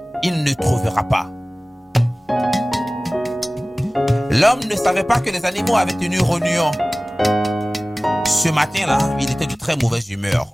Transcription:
grand piano
Already playing: C#3 D#5
0.14 F5
0.59 F#2 A#4 C#5 F#5
2.29 B2 C#5 D#5 G#5
2.36 F#5
2.43 G#5
2.72 A#5
3.12 F#4 D#5
3.95 C#3 G#4 C#5 F5
4.76 F4 G#4 C#5
5.58 F#2
6.42 D#5
6.79 F5
7.19 G#2 C5 D#5 F#5
8.04 D#5 F#5 A#5
8.88 C#2 C#5 F5 G#5

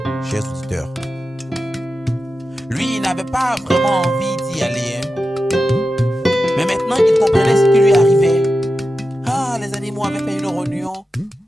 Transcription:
steel-string acoustic guitar
Already playing: C5
0.05 C3
0.97 E4
1.52 E4
2.80 C4
3.70 C3 C5
4.61 D5
5.16 G4
5.53 C5
6.25 B4
6.44 E4
6.98 A4
7.33 C3 G4
8.25 E4
10.04 D4

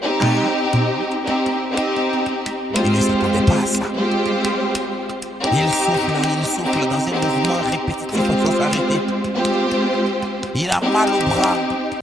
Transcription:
string section
0.02 C4 D#4 G4
1.24 C4 D#4 G4
1.71 C4 D#4 G4
2.73 G#3 C4 F4 G4 C5
3.95 G#3 C4 F4 G4 C5
5.41 C4 D#4 G4
6.63 C4 D#4 G4
7.11 C4 D#4 G4
8.12 G#3 C4 F4 G4 C5
9.35 G#3 C4 F4 G4 C5
10.81 C4 D#4 G4

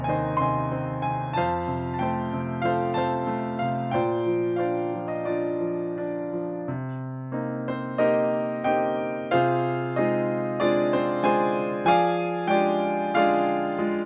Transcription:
grand piano
Already playing: D#2 C3 C4 D#5 G#5 A#5 C6
0.04 G#5
0.08 D#3 C5 D#5
0.37 C3 C6
0.41 D#5 G#5
0.72 C4
1.02 C3 G#5
1.33 F2 C5 F5 A5
1.68 C3
1.94 A5
1.99 A3 C5 G5
2.33 C3
2.62 F3 A4 C5 F5
2.94 C3 C5 F5 A5
3.27 A3
3.59 C3 F5
3.91 A#2 C5 D5 G5
4.26 F3
4.56 C5 D5 F5
4.60 D4
4.94 F3
5.08 D#5
5.25 D4 F4 D5
5.60 F3
5.98 D4
6.33 F3
6.68 C3
7.32 A#3 C4 D#4
7.68 C4 C5
7.98 A#3 C4 D#4 G4 A#4 D#5
8.64 A#3 C4 D#4 G4 D#5 G5
9.31 C3 F4 G#4 C5 F5
9.96 G#3 C4 D#4 F4 G#4 D#5
10.60 G#3 C4 D4 F4 G#4 D5
10.93 C4 C5
11.23 G#3 C4 F4 G#4 C5 G#5
11.85 F3 G#4 D5 F5 G#5
12.47 G#3 D4 F4 G4 D5 G5
13.14 G#3 D4 F4 G#4 D5 F5
13.78 G#3 F4

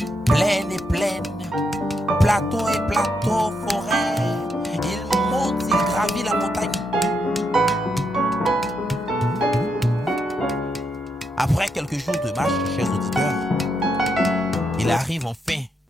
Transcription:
grand piano
Already playing: D2 F3 A4 F5 A5
0.00 A3
0.30 D4 D5 A5 D6
0.62 F3
0.94 D4
1.18 G1
1.52 D3 A#4 G5 A#5
1.80 G3 D4
2.08 F#1 D5 A5 D6
2.38 D3
2.67 A3 D4 E5 E6
2.96 G1 D5 A#5 D6
3.29 F3
3.63 A#3
3.91 D4 G5 D6 G6
4.23 F3
4.53 D4
4.78 D2
5.11 F#3 B4 F#5 B5
5.44 A3 D4
5.71 B1 D5 B5 D6
6.04 G#3
6.31 G#3 D4 E5 E6
6.62 B1
6.93 F3 G#4 F5 G#5
7.25 G#3 C#4
7.54 A1 B4 F#5 B5
7.86 F#3
8.15 A3 C#4 C#5 C#6
8.41 B1
8.45 B4 G#5 B5
8.78 G#3
9.08 B2 A4 A5
9.41 D4 G#4 D5 G#5
9.75 G#3
10.07 D4 F#4 F#5
10.38 C#2 G#3 C#4 F4 F5
10.43 C#5
12.08 D5
12.40 F#1
12.44 F#2 C#5
12.81 F#3 A3 C#4
13.16 F#3 A3 C#4 F#5
13.51 F#1 F#2
13.82 F#3 A3 C#4 G#5
14.00 F#5
14.16 F#3 A3 C#4 E5
14.53 E1 E2
14.85 G#3 B3 E4

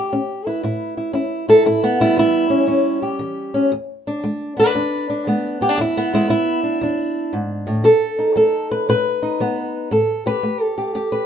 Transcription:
steel-string acoustic guitar
Already playing: G4
0.13 C#4
0.47 E4 B4
0.63 A2 E4
0.97 E4
1.13 C#4 E4
1.49 E4 A4
1.66 A2 E4
1.84 B3
2.00 G3 E4
2.17 E3 E4
2.50 C#4
2.67 E2 C#4
3.02 G4
3.19 E3
3.54 C#4
3.72 E2
4.07 D4
4.24 G#3
4.57 B3 B4
4.66 D4
4.75 E2 D4
5.10 D4
5.27 G#3 B3
5.61 B3 G4
5.69 D4
5.78 E2 E4
5.97 B3
6.14 G#3 E4
6.29 G#3 E4
6.63 D4
6.81 E2 D4
7.33 G#2
7.67 A2
7.84 B2 A4
8.19 D#4
8.36 F#3 A4
8.71 B4
8.89 B2 B4
9.23 D#4
9.40 F#3 B3
9.91 A2 A4
10.26 G4 B4
10.43 A3
10.61 A4
10.78 G4
10.95 E2 G4
11.12 B4

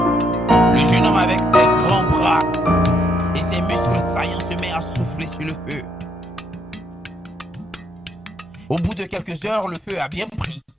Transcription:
grand piano
Already playing: A#1 A#2 D4 F4 C5 D5 A#5 C6 D6
0.06 D4
0.49 A#1 A#2 A#4 F#5 A#5
1.00 D#4
1.53 F#4 D#5 A#5 D#6
2.11 D#4
2.66 A#1 F2 D6
3.70 F4 A#4
3.74 D5

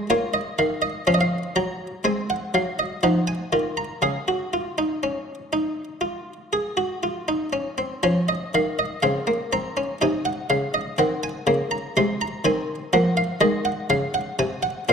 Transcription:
harpsichord
0.10 A#3 F4 C#5
0.34 D#5
0.59 D#3 F5
0.82 D#5
1.07 F3 C#4 F5
1.14 D#5
1.21 F5
1.56 F#3 A#5
2.04 G#3 C4 G#5
2.30 F#5
2.54 F#3 F5
2.79 D#5
3.03 F3 D#4 F#5
3.27 G#5
3.53 D#3 F4
3.77 A#5
4.02 C#3 G#4 F5
4.28 F#4
4.53 F4
4.78 D#4
5.03 C#4
5.53 D#4
6.01 F4
6.53 G#4
6.77 F#4
7.03 F4
7.28 D#4
7.53 C#4
7.78 C4
8.03 F3 C#4 C#5
8.29 D#5
8.54 D#3 F5
8.79 D#5
9.03 C#3 C4 F5
9.27 A#3
9.53 C4 A#5
9.77 C#4
10.01 C3 D#4 G#5
10.25 F#5
10.50 C#3 F5
10.74 D#5
10.98 D#3 C4 F#5
11.23 G#5
11.47 C#3 A#3
11.71 A#5
11.97 C3 G#3 C6
12.21 A#5
12.44 D#3 C4 G#5
12.93 F3 A#3 F#5
13.17 F5
13.41 D#3 G#3 D#5
13.65 F#5
13.90 C#3 F5
14.14 F#5
14.39 C3 G#5
14.63 F#5
14.89 A#2 C4 F5

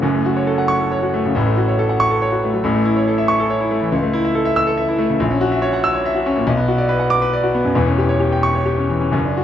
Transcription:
grand piano
0.02 F#1 F#2
0.14 A3
0.26 F#4
0.37 C#5
0.47 A4
0.58 F#5
0.68 C#6
0.80 A4
0.92 C#5
1.03 F#4
1.14 A3
1.26 C#3
1.35 A1 A2
1.47 A3
1.57 F#4
1.68 C#5
1.79 A4
1.89 F#5
2.00 C#6
2.11 A4
2.22 C#5
2.32 F#4
2.44 A3
2.53 F#3
2.64 A1 A2
2.75 A3
2.85 E4
2.96 C#5
3.08 A4
3.18 E5
3.28 C#6
3.40 A4
3.50 C#5
3.60 E4
3.71 A3
3.82 E3
3.92 C#2
4.03 A3
4.13 E4
4.25 E5
4.35 A4
4.45 E5
4.56 E6
4.67 A4
4.78 E5
4.88 E4
4.99 A3
5.10 C#3
5.20 A#1
5.31 C#4
5.41 F#4
5.52 E5
5.62 C#5
5.73 F#5
5.84 E6
5.94 C#5
6.06 E5
6.15 F#4
6.26 C#4
6.36 A#2
6.47 B1
6.57 B3
6.68 F#4
6.78 D5
6.89 B4
7.00 F#5
7.10 D6
7.22 B4
7.33 D5
7.44 F#4
7.55 B3
7.65 F#2
7.75 E1 E2
7.87 C#4
7.98 G4
8.09 C#5
8.20 G4
8.32 G5
8.43 C#6
8.55 C#5
8.66 G4
8.78 C#4
8.90 E3
9.01 C#4
9.12 F#1 F#2
9.25 D4
9.37 F#4

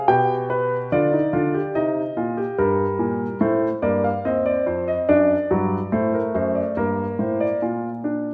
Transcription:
grand piano
0.08 B2 G4 G5
0.50 B4
0.92 D3 F4 D5
1.13 D#4
1.33 D3 F4
1.54 G4
1.75 C3 D#4 D#5
2.17 A#2 F4
2.37 G4
2.58 G2 G3 A#4
2.99 A#2
3.41 A2 A3 C5
3.82 G2 A#3 D5
4.04 F5
4.25 D#2 C4 D#5
4.46 D5
4.66 F2 C5
4.88 D#5
5.09 F#2 D4 D5
5.51 G2 F#3
5.92 A2 A3 C5
6.14 A#4
6.35 F#2 C5
6.55 D5
6.77 G2 A#3 A#4
7.19 A2 C5
7.40 D5
7.62 A#2 F4
8.04 D4

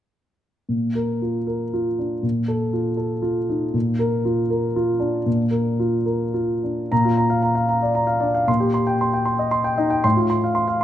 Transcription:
grand piano
0.69 A#2
0.95 A#4
1.22 F4
1.47 A#4
1.74 F4
1.99 D4
2.23 A#2
2.48 A4
2.73 F4
2.97 A4
3.22 F4
3.49 D#4
3.74 A#2
3.99 A#4
4.25 F4
4.50 A#4
4.76 F4
5.00 D4
5.26 A#2
5.51 A#4
5.80 F4
6.06 A#4
6.34 F4
6.64 D4
6.92 A#2 A#5
7.05 F4
7.17 A#5
7.30 F5
7.43 A#5
7.55 F5
7.69 A#5
7.82 D5
7.95 A#5
8.07 F5
8.20 D4 D5
8.34 F5
8.47 A#2 C6
8.60 G4
8.74 C6
8.87 G5
9.01 C6
9.14 G5
9.25 C6
9.39 D#5
9.51 C6
9.64 G5
9.78 D#4 D#5
9.90 G5
10.04 A2 C6
10.17 F4
10.30 C6
10.44 F5
10.55 C6
10.68 F5

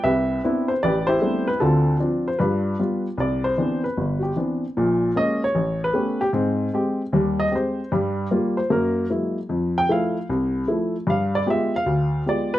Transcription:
grand piano
0.04 C2 G4 B4 E5
0.44 B3 C4 D4 E4
0.68 C5
0.83 A1 G4 B4 D5
1.07 E4 G4 C5
1.21 G3 A3 B3 C4 D4
1.48 B4
1.60 D2 D3 C4 F4 A4
2.00 F3 C4 D4
2.28 C5
2.39 G2 D4 F4 B4
2.79 G3 B3 F4
3.18 C2 D5
3.44 C5
3.58 E3 B3 C4 D4
3.84 B4
3.97 G1
4.19 F#4 G4
4.36 E3 B3 C4 D4
4.77 A#1 A#2
5.15 G#3 A#3 C#4 D#5
5.44 C#5
5.55 A1
5.84 B4
5.94 A3 B3 C#4 G4
6.21 G4
6.33 G#2 C4
6.73 G#3 C4 G4
7.13 D#2 G3
7.40 D#5
7.51 G#3 C4 G4
7.55 C5
7.92 G2 G3
8.31 G3 A#3 F4
8.57 C5
8.70 F#2 A#3 A#4
9.10 F#3 G#3 A#3 E4
9.49 F2
9.78 G5
9.89 F3 A3 E4 F5
10.29 C2
10.67 F3 A3 E4
11.07 G2 F5
11.35 D5
11.46 G#3 B3 F4 G4
11.50 E5
11.76 F5
11.86 D2
12.26 G#3 B3 F4 G4 D5
12.54 B4

